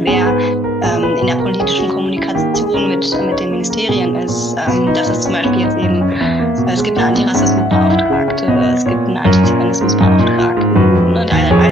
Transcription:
0.07 0.81 G#2 medium
0.07 1.55 B3 medium
0.07 0.26 G#4 medium
0.26 0.50 B4 medium
0.64 0.83 A#4 medium
0.84 1.07 A#2 medium
0.84 1.02 G#4 medium
1.03 1.26 B4 medium
1.22 1.45 B2 medium
1.40 1.59 A#4 medium
1.60 2.33 C#3 medium
1.60 2.33 C#4 medium
1.60 1.78 G#4 medium
1.78 2.02 F#4 medium
2.16 2.35 E4 medium
2.35 2.59 D#3 medium
2.35 2.59 A#3 medium
2.35 2.54 G4 medium
2.54 2.73 G#4 medium
2.74 3.86 C#3 medium
2.74 2.98 C#4 medium
2.74 2.98 A#4 medium
3.12 3.36 D#4 medium
3.12 3.31 B4 medium
3.32 3.56 C#5 medium
3.50 3.74 A#3 medium
3.70 3.89 A#4 medium
3.89 4.13 B2 medium
3.89 4.64 B3 soft
3.89 4.64 G#4 medium
4.28 4.52 A#2 medium
4.67 4.91 B2 medium
4.67 4.86 B3 medium
4.67 5.42 B4 medium
4.87 5.11 D#4 medium
5.06 5.30 A#2 medium
5.26 5.44 C#4 medium
5.44 5.68 G#2 medium
5.44 5.63 B3 medium
5.44 5.68 C#5 medium
5.63 5.87 D#4 medium
5.82 6.06 F#2 medium
5.82 6.06 D#5 medium
6.01 6.20 C#4 medium
6.20 6.44 E2 medium
6.20 6.39 B3 medium
6.20 6.94 E5 medium
6.39 6.63 A#3 medium
6.58 6.82 B2 medium
6.77 6.96 G#3 medium
6.96 7.20 A#2 medium
6.96 7.15 A#3 medium
6.96 7.20 F#5 medium
7.15 7.34 B3 medium
7.34 7.58 G#2 medium
7.34 7.58 C#4 medium
7.34 7.43 E5 medium
7.42 7.50 F#5 medium
7.49 7.58 E5 medium
7.58 7.66 F#5 medium
7.65 7.74 E5 medium
7.71 7.95 F#2 medium
7.71 7.91 D#4 medium
7.71 7.82 F#5 medium
7.82 7.90 E5 medium
7.89 8.14 E4 medium
7.89 7.98 F#5 medium
7.97 8.06 E5 medium
8.05 8.14 F#5 medium
8.10 8.34 C#3 medium
8.10 8.47 E5 medium
8.28 8.47 C#4 medium
8.48 8.71 B2 medium
8.48 9.21 B3 medium
8.48 8.52 D#5 medium
8.55 8.62 C#5 medium
8.61 8.76 D#5 medium
8.86 9.09 A#2 medium
8.86 9.09 C#5 medium
9.25 9.43 F#2 loud
9.25 9.97 C#4 medium
9.25 10.72 A#4 medium
9.44 9.67 A#2 medium
9.81 9.99 G#2 medium
10.00 10.18 F#2 medium
10.00 10.24 D#4 medium
10.19 10.43 A#2 medium
10.38 10.61 F4 medium
10.57 10.75 G#2 medium
10.76 10.94 F#2 medium
10.76 11.49 F#4 medium
10.76 11.49 B4 medium
10.95 11.18 F2 medium
11.32 11.50 D#2 loud
11.51 11.69 F2 loud
11.51 11.70 G#4 medium
11.51 11.70 C#5 medium

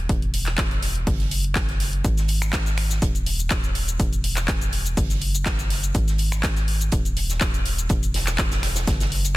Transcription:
0.09 1.05 E1 medium
0.09 kick loud
0.09 closed hi-hat medium
0.22 closed hi-hat soft
0.34 closed hi-hat medium
0.34 open hi-hat loud
0.46 snare soft
0.46 clap soft
0.46 closed hi-hat soft
0.58 kick loud
0.58 snare loud
0.58 clap loud
0.58 closed hi-hat medium
0.71 closed hi-hat soft
0.82 snare soft
0.82 closed hi-hat medium
0.82 open hi-hat loud
0.96 closed hi-hat soft
1.07 2.02 F#1 medium
1.07 kick loud
1.07 closed hi-hat medium
1.07 open hi-hat medium
1.20 snare soft
1.20 closed hi-hat soft
1.31 closed hi-hat medium
1.31 open hi-hat loud
1.44 closed hi-hat soft
1.55 kick loud
1.55 snare loud
1.55 clap loud
1.55 closed hi-hat medium
1.69 snare soft
1.69 closed hi-hat soft
1.80 snare soft
1.80 closed hi-hat medium
1.80 open hi-hat loud
1.93 closed hi-hat soft
2.04 3.00 G#1 medium
2.04 kick loud
2.04 closed hi-hat medium
2.04 shaker medium
2.17 snare soft
2.17 closed hi-hat soft
2.17 shaker soft
2.28 closed hi-hat medium
2.28 open hi-hat loud
2.42 finger snap medium
2.42 snare soft
2.42 shaker medium
2.53 kick loud
2.53 snare loud
2.53 clap loud
2.53 closed hi-hat medium
2.53 shaker medium
2.66 snare soft
2.66 closed hi-hat soft
2.66 shaker soft
2.77 finger snap medium
2.77 closed hi-hat medium
2.77 open hi-hat loud
2.90 snare medium
2.90 closed hi-hat soft
2.90 shaker medium
3.02 3.97 D#1 medium
3.02 kick loud
3.02 closed hi-hat medium
3.02 shaker medium
3.15 closed hi-hat soft
3.15 shaker soft
3.26 closed hi-hat medium
3.26 open hi-hat loud
3.39 closed hi-hat soft
3.39 shaker medium
3.50 kick loud
3.50 snare loud
3.50 clap loud
3.50 closed hi-hat medium
3.50 shaker medium
3.63 closed hi-hat soft
3.63 shaker soft
3.75 closed hi-hat medium
3.75 open hi-hat loud
3.88 closed hi-hat soft
3.88 shaker medium
4.00 4.95 E1 medium
4.00 kick loud
4.00 closed hi-hat medium
4.00 shaker medium
4.13 closed hi-hat soft
4.13 shaker soft
4.24 closed hi-hat medium
4.24 open hi-hat loud
4.37 finger snap medium
4.37 snare soft
4.37 clap soft
4.37 shaker medium
4.48 kick loud
4.48 snare loud
4.48 clap loud
4.48 closed hi-hat loud
4.48 closed hi-hat medium
4.48 shaker medium
4.61 closed hi-hat soft
4.61 shaker soft
4.73 closed hi-hat medium
4.73 open hi-hat loud
4.86 closed hi-hat soft
4.86 shaker medium
4.97 5.93 F#1 medium
4.97 kick loud
4.97 closed hi-hat medium
4.97 open hi-hat medium
4.97 shaker medium
5.10 snare soft
5.10 closed hi-hat soft
5.10 shaker soft
5.21 closed hi-hat medium
5.21 open hi-hat loud
5.35 closed hi-hat soft
5.35 shaker medium
5.45 kick loud
5.45 snare loud
5.45 clap loud
5.45 closed hi-hat medium
5.45 shaker medium
5.59 snare soft
5.59 closed hi-hat soft
5.59 shaker soft
5.70 snare medium
5.70 closed hi-hat medium
5.70 open hi-hat loud
5.83 closed hi-hat soft
5.83 shaker medium
5.94 6.90 G#1 medium
5.94 kick loud
5.94 closed hi-hat medium
5.94 shaker medium
6.08 snare soft
6.08 closed hi-hat soft
6.08 shaker soft
6.18 closed hi-hat medium
6.18 open hi-hat loud
6.32 finger snap medium
6.32 snare soft
6.32 shaker medium
6.43 kick loud
6.43 snare loud
6.43 clap loud
6.43 closed hi-hat loud
6.43 closed hi-hat medium
6.43 shaker medium
6.57 snare soft
6.57 closed hi-hat soft
6.57 shaker soft
6.68 open hi-hat loud
6.81 closed hi-hat soft
6.81 shaker medium
6.92 7.88 D#1 medium
6.92 kick loud
6.92 closed hi-hat loud
6.92 shaker medium
7.05 closed hi-hat soft
7.05 shaker soft
7.17 closed hi-hat medium
7.17 open hi-hat loud
7.30 snare soft
7.30 closed hi-hat soft
7.30 shaker medium
7.41 kick loud
7.41 snare loud
7.41 clap loud
7.41 closed hi-hat medium
7.41 shaker medium
7.54 closed hi-hat soft
7.54 shaker soft
7.66 closed hi-hat medium
7.66 open hi-hat loud
7.78 closed hi-hat soft
7.78 shaker medium
7.89 8.85 E1 medium
7.89 kick loud
7.89 closed hi-hat medium
7.89 closed hi-hat loud
7.89 shaker medium
8.03 closed hi-hat soft
8.03 shaker soft
8.14 snare loud
8.14 closed hi-hat medium
8.14 open hi-hat loud
8.27 finger snap medium
8.27 snare loud
8.27 clap soft
8.27 closed hi-hat medium
8.27 shaker medium
8.38 kick loud
8.38 snare loud
8.38 clap loud
8.38 closed hi-hat loud
8.38 closed hi-hat medium
8.38 shaker medium
8.51 snare loud
8.51 closed hi-hat soft
8.51 closed hi-hat medium
8.51 shaker soft
8.63 finger snap medium
8.63 snare loud
8.63 closed hi-hat medium
8.63 open hi-hat loud
8.75 snare loud
8.75 closed hi-hat soft
8.75 closed hi-hat medium
8.75 shaker medium
8.87 9.36 F#1 medium
8.87 kick loud
8.87 snare loud
8.87 closed hi-hat loud
8.87 closed hi-hat medium
8.87 shaker medium
9.00 snare loud
9.00 closed hi-hat soft
9.00 closed hi-hat medium
9.00 shaker soft
9.12 snare soft
9.12 open hi-hat loud
9.24 closed hi-hat medium
9.24 closed hi-hat soft
9.24 shaker medium

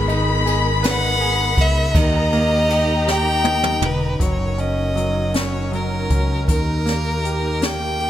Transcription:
0.00 1.54 G#1 loud
0.00 4.16 D#3 medium
0.00 1.90 G#3 medium
0.00 1.92 G#3 medium
0.00 1.90 B3 medium
0.00 1.95 B5 loud
0.08 1.53 D#4 medium
0.08 ride soft
0.46 1.19 G#4 medium
0.46 ride medium
0.83 1.91 B4 medium
0.83 snare loud
0.83 ride medium
0.87 1.63 F#5 loud
1.20 1.92 G#4 medium
1.20 ride soft
1.57 1.92 C#2 medium
1.57 1.99 E5 medium
1.57 kick medium
1.57 ride medium
1.94 3.78 D#2 loud
1.94 4.17 D#3 medium
1.94 4.18 D#4 medium
1.94 4.18 G4 medium
1.94 3.08 D#5 medium
1.94 2.69 A#5 medium
1.94 4.18 A#5 medium
1.94 kick loud
1.94 ride medium
2.32 3.79 A#3 medium
2.32 ride soft
2.68 3.42 D#4 medium
2.68 3.82 G5 medium
2.68 ride medium
3.06 4.16 G4 medium
3.06 snare medium
3.10 3.86 G5 medium
3.44 4.18 D#4 medium
3.44 high tom medium
3.63 mid tom medium
3.82 4.18 E1 medium
3.82 4.24 B4 medium
3.82 mid tom medium
4.19 6.07 F#1 medium
4.19 4.94 F#3 soft
4.19 6.46 F#3 medium
4.19 6.46 C#4 soft
4.19 8.10 D#4 soft
4.19 8.10 A#4 medium
4.19 4.61 C#5 medium
4.19 kick medium
4.19 closed hi-hat medium
4.58 5.32 C#4 soft
4.58 5.37 D#5 medium
4.58 closed hi-hat soft
4.96 5.71 F#3 soft
4.96 closed hi-hat soft
5.34 6.09 C#4 soft
5.34 5.73 C#5 medium
5.34 snare medium
5.34 closed hi-hat medium
5.72 6.46 F#3 soft
5.72 6.46 A#4 medium
5.72 closed hi-hat soft
6.10 6.46 C#2 medium
6.10 6.47 C#4 soft
6.10 kick medium
6.10 closed hi-hat medium
6.48 8.10 D#2 medium
6.48 8.10 D#3 soft
6.48 8.10 D#3 medium
6.48 8.10 G4 soft
6.48 7.66 A#4 medium
6.48 kick medium
6.48 closed hi-hat medium
6.86 7.60 A#3 soft
6.86 snare soft
6.86 closed hi-hat soft
7.24 7.98 G4 soft
7.24 closed hi-hat medium
7.61 8.10 A#3 soft
7.61 8.10 G5 medium
7.61 snare medium
7.61 closed hi-hat medium
7.99 8.10 G4 soft
7.99 closed hi-hat soft

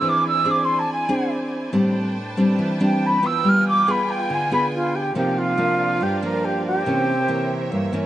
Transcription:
0.00 0.86 E3 medium
0.00 0.42 C4 medium
0.00 0.42 D4 medium
0.00 1.71 E4 medium
0.00 0.42 G#4 medium
0.00 3.41 C5 medium
0.00 1.71 D5 medium
0.00 1.71 G#5 medium
0.08 0.26 D6 medium
0.27 0.52 E6 loud
0.45 1.06 C4 medium
0.45 1.06 D4 medium
0.45 1.06 G#4 medium
0.50 0.66 D6 medium
0.64 0.80 C6 medium
0.79 0.91 A5 medium
0.93 1.30 G#5 medium
1.09 1.70 C4 medium
1.09 1.70 D4 medium
1.09 1.70 G#4 medium
1.73 2.57 A2 medium
1.73 2.16 G3 medium
1.73 2.16 C4 medium
1.73 2.16 D4 medium
1.73 3.43 D4 medium
1.73 5.12 B4 medium
1.73 5.12 G5 medium
1.73 3.43 A5 medium
2.37 2.77 G3 medium
2.37 2.77 C4 medium
2.37 2.77 D4 medium
2.59 3.42 E3 medium
2.80 3.20 G3 medium
2.80 3.20 C4 medium
2.80 3.20 D4 medium
2.80 3.07 G5 medium
3.06 3.27 B5 medium
3.23 3.84 B3 medium
3.23 3.84 F4 medium
3.23 3.50 E6 loud
3.44 4.28 G3 medium
3.44 5.14 F4 medium
3.44 5.13 G#5 medium
3.48 3.67 F6 loud
3.68 3.92 D6 medium
3.87 4.48 B3 medium
3.87 4.48 F4 medium
3.87 4.48 G#4 medium
3.87 4.12 B5 medium
4.10 4.35 G5 medium
4.30 5.13 D3 medium
4.30 4.52 G#5 medium
4.51 5.12 B3 medium
4.51 5.12 F4 medium
4.51 5.13 G#4 medium
4.51 4.65 B5 medium
4.74 4.96 F4 medium
4.95 5.16 G4 loud
5.15 5.99 C3 medium
5.15 5.55 F3 medium
5.15 5.55 A#3 medium
5.15 5.61 C4 medium
5.15 5.55 D#4 medium
5.15 6.85 F4 medium
5.15 5.39 G4 medium
5.15 8.05 A#4 medium
5.15 8.05 C5 medium
5.15 6.85 D5 medium
5.15 6.85 F5 medium
5.38 6.04 F4 loud
5.57 6.01 F3 medium
5.57 6.01 A#3 medium
5.57 6.86 D4 medium
6.01 6.84 G2 medium
6.01 6.23 G4 medium
6.22 6.83 F3 medium
6.22 6.83 A#3 medium
6.22 6.46 A#4 medium
6.44 6.65 G4 loud
6.66 7.90 G4 loud
6.85 7.70 C3 medium
6.85 7.14 E3 medium
6.85 7.14 A#3 medium
6.85 7.73 C4 medium
6.85 7.14 C#4 medium
6.85 8.05 C#5 medium
6.85 8.05 E5 medium
7.28 7.90 E3 medium
7.28 7.90 A#3 medium
7.72 8.05 G2 medium
7.72 7.95 A#3 medium
7.93 8.05 E3 medium
7.93 8.05 A#3 medium
7.93 8.05 C#4 medium

